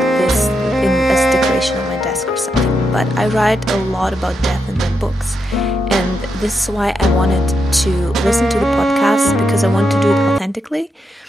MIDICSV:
0, 0, Header, 1, 6, 480
1, 0, Start_track
1, 0, Tempo, 1123596
1, 1083, Time_signature, 4, 2, 24, 8
1, 4436, End_track
2, 0, Start_track
2, 0, Title_t, "Grand piano"
2, 0, Program_c, 0, 0
2, 0, Control_c, 0, 64, 127
2, 0, Note_on_c, 0, 53, 41
2, 0, Note_on_c, 0, 56, 39
2, 0, Note_on_c, 0, 58, 40
2, 0, Note_on_c, 0, 60, 39
2, 0, Note_on_c, 0, 63, 32
2, 0, Note_on_c, 0, 65, 35
2, 0, Note_on_c, 0, 67, 45
2, 0, Note_on_c, 0, 68, 40
2, 369, Note_on_c, 0, 79, 37
2, 489, Note_on_c, 0, 77, 46
2, 515, Note_off_c, 0, 79, 0
2, 610, Note_on_c, 0, 75, 45
2, 653, Note_off_c, 0, 77, 0
2, 728, Note_on_c, 0, 72, 47
2, 828, Note_off_c, 0, 75, 0
2, 856, Note_on_c, 0, 70, 49
2, 929, Note_off_c, 0, 72, 0
2, 967, Note_off_c, 0, 68, 0
2, 973, Note_on_c, 0, 68, 49
2, 1000, Note_off_c, 0, 70, 0
2, 1075, Note_off_c, 0, 53, 0
2, 1082, Note_off_c, 0, 56, 0
2, 1084, Note_off_c, 0, 58, 0
2, 1087, Note_off_c, 0, 63, 0
2, 1088, Note_off_c, 0, 60, 0
2, 1089, Note_off_c, 0, 65, 0
2, 1089, Control_c, 0, 64, 0
2, 1089, Note_on_c, 0, 51, 48
2, 1092, Note_on_c, 0, 57, 47
2, 1095, Note_on_c, 0, 59, 45
2, 1098, Note_on_c, 0, 61, 44
2, 1098, Note_on_c, 0, 66, 55
2, 1099, Note_off_c, 0, 67, 0
2, 1137, Note_off_c, 0, 68, 0
2, 1174, Control_c, 0, 64, 127
2, 2352, Note_off_c, 0, 57, 0
2, 2358, Note_off_c, 0, 59, 0
2, 2358, Note_on_c, 0, 57, 39
2, 2364, Note_on_c, 0, 59, 37
2, 2375, Note_on_c, 0, 65, 43
2, 2994, Note_off_c, 0, 51, 0
2, 2996, Note_off_c, 0, 61, 0
2, 2997, Note_on_c, 0, 56, 41
2, 2999, Note_off_c, 0, 65, 0
2, 3000, Note_on_c, 0, 51, 44
2, 3001, Note_off_c, 0, 57, 0
2, 3001, Note_on_c, 0, 58, 40
2, 3003, Note_on_c, 0, 61, 42
2, 3004, Note_off_c, 0, 59, 0
2, 3005, Note_on_c, 0, 65, 50
2, 3008, Control_c, 0, 64, 0
2, 3010, Note_off_c, 0, 66, 0
2, 3091, Control_c, 0, 64, 127
2, 3945, Note_off_c, 0, 56, 0
2, 3951, Note_on_c, 0, 56, 39
2, 3963, Note_on_c, 0, 63, 45
2, 4192, Note_on_c, 0, 68, 42
2, 4316, Note_on_c, 0, 70, 44
2, 4345, Note_off_c, 0, 68, 0
2, 4436, Note_off_c, 0, 51, 0
2, 4436, Note_off_c, 0, 56, 0
2, 4436, Note_off_c, 0, 58, 0
2, 4436, Note_off_c, 0, 61, 0
2, 4436, Note_off_c, 0, 63, 0
2, 4436, Note_off_c, 0, 65, 0
2, 4436, Note_off_c, 0, 70, 0
2, 4436, End_track
3, 0, Start_track
3, 0, Title_t, "Tenor saxophone"
3, 0, Program_c, 1, 66
3, 0, Note_on_c, 1, 60, 72
3, 149, Note_on_c, 1, 56, 58
3, 156, Note_off_c, 1, 60, 0
3, 309, Note_on_c, 1, 60, 87
3, 316, Note_off_c, 1, 56, 0
3, 777, Note_off_c, 1, 60, 0
3, 3524, Note_on_c, 1, 58, 65
3, 3682, Note_on_c, 1, 61, 82
3, 3688, Note_off_c, 1, 58, 0
3, 3996, Note_on_c, 1, 58, 56
3, 4002, Note_off_c, 1, 61, 0
3, 4156, Note_on_c, 1, 61, 80
3, 4163, Note_off_c, 1, 58, 0
3, 4436, Note_off_c, 1, 61, 0
3, 4436, End_track
4, 0, Start_track
4, 0, Title_t, "Upright bass"
4, 0, Program_c, 2, 32
4, 0, Note_on_c, 2, 41, 75
4, 101, Note_off_c, 2, 41, 0
4, 118, Note_on_c, 2, 36, 71
4, 903, Note_off_c, 2, 36, 0
4, 1083, Note_on_c, 2, 35, 77
4, 1708, Note_off_c, 2, 35, 0
4, 1718, Note_on_c, 2, 37, 58
4, 1870, Note_off_c, 2, 37, 0
4, 1874, Note_on_c, 2, 36, 59
4, 2028, Note_off_c, 2, 36, 0
4, 2033, Note_on_c, 2, 30, 77
4, 2979, Note_off_c, 2, 30, 0
4, 2995, Note_on_c, 2, 37, 76
4, 3777, Note_off_c, 2, 37, 0
4, 3959, Note_on_c, 2, 44, 74
4, 4436, Note_off_c, 2, 44, 0
4, 4436, End_track
5, 0, Start_track
5, 0, Title_t, "Muted upright bass strokes"
5, 917, Note_on_c, 9, 29, 35
5, 960, Note_off_c, 9, 29, 0
5, 3794, Note_on_c, 9, 29, 34
5, 3837, Note_off_c, 9, 29, 0
5, 4436, End_track
6, 0, Start_track
6, 0, Title_t, "Drums"
6, 120, Note_on_c, 9, 25, 34
6, 120, Note_on_c, 9, 38, 28
6, 163, Note_off_c, 9, 38, 0
6, 606, Note_off_c, 9, 25, 0
6, 606, Note_on_c, 9, 25, 33
6, 606, Note_on_c, 9, 38, 41
6, 606, Note_on_c, 9, 44, 55
6, 648, Note_off_c, 9, 38, 0
6, 648, Note_off_c, 9, 44, 0
6, 1092, Note_off_c, 9, 25, 0
6, 1092, Note_on_c, 9, 25, 42
6, 1092, Note_on_c, 9, 38, 28
6, 1135, Note_off_c, 9, 38, 0
6, 1568, Note_off_c, 9, 25, 0
6, 1568, Note_on_c, 9, 25, 33
6, 1568, Note_on_c, 9, 38, 40
6, 1568, Note_on_c, 9, 44, 53
6, 1611, Note_off_c, 9, 38, 0
6, 1611, Note_off_c, 9, 44, 0
6, 1892, Note_on_c, 9, 38, 26
6, 1935, Note_off_c, 9, 38, 0
6, 2047, Note_off_c, 9, 25, 0
6, 2047, Note_on_c, 9, 25, 30
6, 2047, Note_on_c, 9, 38, 28
6, 2089, Note_off_c, 9, 38, 0
6, 2524, Note_off_c, 9, 25, 0
6, 2524, Note_on_c, 9, 25, 38
6, 2524, Note_on_c, 9, 38, 45
6, 2524, Note_on_c, 9, 44, 53
6, 2567, Note_off_c, 9, 38, 0
6, 2567, Note_off_c, 9, 44, 0
6, 2998, Note_off_c, 9, 25, 0
6, 2998, Note_on_c, 9, 25, 39
6, 2998, Note_on_c, 9, 38, 28
6, 3041, Note_off_c, 9, 38, 0
6, 3480, Note_off_c, 9, 25, 0
6, 3480, Note_on_c, 9, 25, 38
6, 3480, Note_on_c, 9, 38, 44
6, 3480, Note_on_c, 9, 44, 51
6, 3523, Note_off_c, 9, 38, 0
6, 3523, Note_off_c, 9, 44, 0
6, 3957, Note_off_c, 9, 25, 0
6, 3957, Note_on_c, 9, 25, 32
6, 4436, Note_off_c, 9, 25, 0
6, 4436, End_track
0, 0, End_of_file